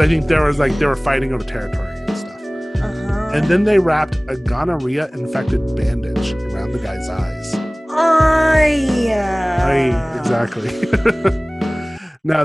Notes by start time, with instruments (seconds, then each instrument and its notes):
Already playing: vibraphone F#5
0.00 upright bass E1, vibraphone B3 E4 F#4 G#4, kick, closed hi-hat, shaker
0.05 vibraphone C#5
0.12 vibraphone D5
0.21 shaker
0.36 kick, shaker
0.70 snare, closed hi-hat, shaker
0.74 flute B4
0.93 shaker
1.04 shaker
1.40 flute E5, closed hi-hat, shaker
1.61 shaker
1.73 upright bass E1, kick, shaker
1.96 shaker
2.07 snare, closed hi-hat, shaker
2.28 shaker
2.38 vibraphone B3 E4 F#4 G#4
2.43 flute D5, vibraphone E5, shaker
2.61 shaker
2.73 upright bass B1, vibraphone B3 D4 F#4 A4, kick, closed hi-hat, shaker
2.78 vibraphone D5
2.94 shaker
3.09 kick, shaker
3.29 shaker
3.43 snare, closed hi-hat, shaker
3.67 shaker
3.77 shaker
3.99 shaker
4.12 kick, closed hi-hat, shaker
4.33 shaker
4.46 upright bass B1, kick, shaker
4.80 closed hi-hat, shaker
5.01 shaker
5.12 vibraphone B3 D4 F#4 A4
5.16 vibraphone C#5, shaker
5.34 snare, shaker
5.46 upright bass B1, vibraphone B3 D4 F#4 A4, kick, closed hi-hat, shaker
5.50 vibraphone C#5
5.67 shaker
5.82 kick, shaker
6.12 flute A#4, snare
6.18 flute B4, closed hi-hat, shaker
6.39 shaker
6.49 shaker
6.86 flute F#5, closed hi-hat, shaker
7.06 shaker
7.15 flute F#5, kick, shaker
7.19 upright bass A1, flute E5
7.40 shaker
7.52 snare, closed hi-hat, shaker
7.74 shaker
7.84 vibraphone B3 D4 F#4 A4
7.89 vibraphone C#5, flute D5, shaker
8.07 shaker
8.18 upright bass B1, vibraphone B3 D4 F#4 A4, kick, closed hi-hat, shaker
8.23 vibraphone E5
8.40 shaker
8.55 kick, shaker
8.89 snare, closed hi-hat, shaker
9.12 shaker
9.23 shaker
9.58 kick, closed hi-hat, shaker
9.79 shaker
9.91 upright bass B1, kick, shaker
10.13 shaker
10.25 snare, closed hi-hat, shaker
10.47 shaker
10.57 vibraphone B3 D4 F#4 A4
10.61 vibraphone C#5, shaker
10.79 shaker
10.91 upright bass E2, vibraphone B3 E4 F#4 G#4, kick, closed hi-hat, shaker
10.96 vibraphone D5, flute E5
11.12 shaker
11.27 kick, shaker
11.49 flute F#5
11.61 snare, closed hi-hat, shaker
11.85 shaker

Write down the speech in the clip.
I think there was like they were fighting over territory and stuff. uh-huh. And then they wrapped a gonorrhea infected bandage around the guy's eyes. I, Right, exactly. now